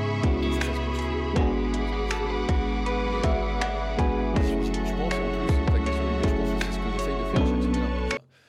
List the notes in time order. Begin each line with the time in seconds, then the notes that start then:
Already playing: G#2 C#3 G#3 B3 C#4 E4 G#4 C#5 E5 B5 C#6
0.23 C#2 G#3 B3 C#4 D4 E4 F#4, kick, closed hi-hat
0.42 E4
0.61 B3, finger snap, closed hi-hat
0.98 D2 G#4, closed hi-hat
1.34 G#1 G#3 B3 D4 F#5 D6, kick, closed hi-hat
1.39 F#4 G#4
1.74 E4, closed hi-hat
1.92 F#4
2.11 A4, finger snap, closed hi-hat
2.30 B4
2.49 G#1 F#4, kick, closed hi-hat
2.86 B4, closed hi-hat
3.23 G#1 F#4 E5, kick, closed hi-hat
3.61 D4 F#5, finger snap, closed hi-hat
3.97 G#1 G#3 B3 D4 F#4 G#4 B4 G#5, kick, closed hi-hat
4.33 F#1 F#3 A3 C#4 F#4 E5 F#5 C#6, kick, closed hi-hat
4.39 E4 G#4
4.74 A4, closed hi-hat
5.11 C#5, finger snap, closed hi-hat
5.49 C#2 A4, kick, closed hi-hat
5.68 C#2, kick
5.86 C#5, closed hi-hat
6.23 F#1 F#3 A3 C#4 E4 G#4 A4, kick, closed hi-hat
6.61 E4, finger snap, closed hi-hat
6.98 C#5, closed hi-hat
7.33 B1 F#3 B3 C#4 B4 C#5 A5, kick, closed hi-hat
7.39 D4 A4
7.74 A4, closed hi-hat
8.11 C#5, finger snap, closed hi-hat